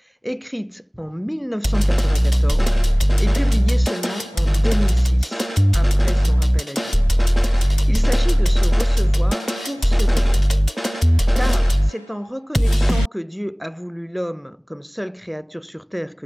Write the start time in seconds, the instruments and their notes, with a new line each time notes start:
1.64 sub bass G1, closed hi-hat
1.74 snare
1.81 closed hi-hat
1.90 snare
1.98 snare, closed hi-hat
2.07 snare
2.15 sub bass B1, closed hi-hat
2.24 closed hi-hat
2.32 closed hi-hat
2.50 sub bass D1, closed hi-hat
2.59 snare
2.66 snare, closed hi-hat
2.76 snare
2.84 closed hi-hat
3.00 sub bass G1, closed hi-hat
3.09 snare
3.18 closed hi-hat
3.26 snare
3.35 snare, closed hi-hat
3.44 snare
3.52 sub bass B1, closed hi-hat
3.68 closed hi-hat
3.86 snare, closed hi-hat
3.95 closed hi-hat
4.03 snare, closed hi-hat, open hi-hat
4.20 closed hi-hat
4.37 sub bass G1, closed hi-hat
4.46 snare
4.54 closed hi-hat
4.64 snare
4.71 snare, closed hi-hat
4.80 snare
4.88 sub bass B1, closed hi-hat
4.97 closed hi-hat
5.05 closed hi-hat
5.23 closed hi-hat
5.31 snare
5.39 snare, closed hi-hat
5.49 snare
5.56 sub bass G2, closed hi-hat
5.73 sub bass G1, closed hi-hat
5.83 snare
5.91 closed hi-hat
5.99 snare
6.07 snare, closed hi-hat
6.16 snare
6.25 sub bass B1, closed hi-hat
6.42 closed hi-hat
6.59 closed hi-hat
6.67 closed hi-hat
6.76 snare, closed hi-hat, open hi-hat
6.93 sub bass D1, closed hi-hat
7.10 sub bass E1, closed hi-hat
7.19 snare
7.27 closed hi-hat
7.36 snare
7.44 snare, closed hi-hat
7.53 snare
7.61 sub bass G1, closed hi-hat
7.70 closed hi-hat
7.78 closed hi-hat
7.95 sub bass D1, closed hi-hat
8.03 snare
8.12 snare, closed hi-hat
8.22 snare
8.29 closed hi-hat
8.46 sub bass E1, closed hi-hat
8.55 snare
8.63 closed hi-hat
8.72 snare
8.80 snare, closed hi-hat
8.89 snare
8.97 sub bass G1, closed hi-hat
9.14 closed hi-hat
9.31 snare, closed hi-hat
9.40 closed hi-hat
9.48 snare, closed hi-hat, open hi-hat
9.65 closed hi-hat
9.82 sub bass E1, closed hi-hat
9.91 snare
9.99 closed hi-hat
10.08 snare
10.17 snare, closed hi-hat
10.25 snare
10.34 sub bass G1, closed hi-hat
10.42 closed hi-hat
10.50 closed hi-hat
10.68 closed hi-hat
10.77 snare
10.84 snare, closed hi-hat
10.93 snare
11.01 sub bass E2, closed hi-hat
11.19 sub bass E1, closed hi-hat
11.27 snare
11.36 snare, closed hi-hat
11.41 snare, closed hi-hat
11.44 snare, closed hi-hat
11.49 snare, closed hi-hat
11.53 snare, closed hi-hat
11.62 snare
11.70 sub bass G1, closed hi-hat
12.55 sub bass G1, kick, closed hi-hat, crash
12.65 snare
12.72 closed hi-hat
12.81 snare
12.89 snare, closed hi-hat
12.98 snare